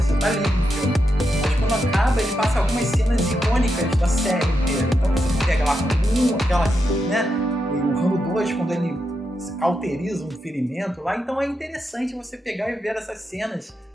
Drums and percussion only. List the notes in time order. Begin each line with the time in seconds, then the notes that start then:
0.09 closed hi-hat
0.21 open hi-hat
0.34 closed hi-hat
0.46 kick, clap, closed hi-hat
0.59 low conga
0.70 open hi-hat
0.83 closed hi-hat
0.95 kick, closed hi-hat
1.08 closed hi-hat
1.20 kick, open hi-hat
1.32 open hi-hat, high conga, low conga
1.45 kick, clap
1.58 closed hi-hat
1.70 open hi-hat
1.82 closed hi-hat, high conga
1.94 kick, clap, closed hi-hat
2.07 open hi-hat
2.19 open hi-hat
2.32 closed hi-hat
2.44 kick, clap, closed hi-hat
2.57 closed hi-hat
2.69 open hi-hat
2.81 closed hi-hat
2.94 kick, closed hi-hat
3.06 closed hi-hat
3.18 open hi-hat
3.30 closed hi-hat, high conga, low conga
3.43 kick, clap, closed hi-hat
3.56 closed hi-hat
3.68 open hi-hat
3.81 closed hi-hat, high conga
3.93 kick, closed hi-hat
4.05 closed hi-hat
4.18 open hi-hat
4.30 closed hi-hat
4.42 kick, clap, closed hi-hat
4.55 low conga
4.67 open hi-hat
4.80 closed hi-hat
4.92 kick, closed hi-hat
5.05 closed hi-hat
5.17 kick, open hi-hat
5.29 open hi-hat, high conga, low conga
5.41 kick, clap, closed hi-hat
5.54 closed hi-hat
5.66 open hi-hat
5.79 closed hi-hat, high conga
5.91 kick, clap, closed hi-hat
6.04 open hi-hat
6.16 open hi-hat
6.29 closed hi-hat
6.41 kick, clap, closed hi-hat
6.53 closed hi-hat, high conga
6.65 kick, crash, high conga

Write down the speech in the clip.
Você tá livre do filme. Mas quando acaba, ele passa algumas cenas icônicas da série inteira. Então você pega lá Rambo 1, aquela, né? E o Rambo 2, quando ele cauteriza um ferimento lá, então é interessante você pegar e ver essas cenas